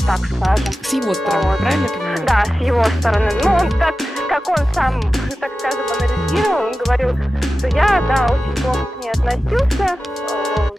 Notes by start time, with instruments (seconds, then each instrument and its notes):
0.00 wobble bass B1, kick, closed hi-hat, crash
0.16 closed hi-hat
0.28 wobble bass B1
0.45 kick
0.57 snare, closed hi-hat
0.73 closed hi-hat
0.85 horn section D4 A4 B4 C#5
1.02 closed hi-hat
1.14 closed hi-hat
1.31 closed hi-hat
1.43 kick
1.59 wobble bass F#2
1.71 snare, closed hi-hat
1.88 closed hi-hat
2.00 horn section D4 A4 B4 D5
2.17 closed hi-hat
2.28 kick, closed hi-hat
2.45 wobble bass E2, closed hi-hat
2.86 snare, closed hi-hat
3.02 closed hi-hat
3.14 horn section D4 A4 B4 C#5, kick
3.31 wobble bass B1, closed hi-hat
3.43 wobble bass B1, closed hi-hat
3.59 cross-stick, closed hi-hat
3.71 horn section D4 A4 B4 C#5, kick
4.00 snare, closed hi-hat
4.16 horn section D4 A4 B4 C#5, closed hi-hat
4.45 closed hi-hat
4.57 wobble bass A1, kick, closed hi-hat
4.74 closed hi-hat
4.85 wobble bass A1
5.02 kick
5.14 snare, closed hi-hat
5.31 closed hi-hat
5.43 horn section G#4 A4 B4 C#5
5.59 closed hi-hat
5.71 closed hi-hat
5.88 cross-stick, closed hi-hat
5.91 cross-stick, closed hi-hat
5.96 kick, cross-stick
6.00 cross-stick, closed hi-hat
6.06 cross-stick, closed hi-hat
6.09 cross-stick
6.16 wobble bass E2
6.28 closed hi-hat
6.37 snare
6.45 closed hi-hat
6.57 horn section G#4 A4 B4 E5
6.73 closed hi-hat
6.85 kick, closed hi-hat
7.02 wobble bass C#2
7.43 snare, closed hi-hat
7.59 closed hi-hat
7.71 horn section G#4 A4 B4 C#5, kick, cross-stick
7.88 wobble bass A1, closed hi-hat
8.00 wobble bass A1
8.16 cross-stick, closed hi-hat
8.28 horn section G#4 A4 B4 C#5, kick
8.45 wobble bass C#2
8.57 wobble bass C#2, snare, closed hi-hat
8.73 horn section G#4 A4 B4 C#5, closed hi-hat
9.02 closed hi-hat
9.14 wobble bass B1, kick, closed hi-hat
9.31 closed hi-hat
9.42 wobble bass B1
9.59 kick
9.71 snare, closed hi-hat
9.88 closed hi-hat
9.99 horn section D4 A4 B4 C#5
10.16 closed hi-hat
10.28 closed hi-hat
10.45 cross-stick, closed hi-hat
10.51 cross-stick
10.57 kick, cross-stick
10.65 cross-stick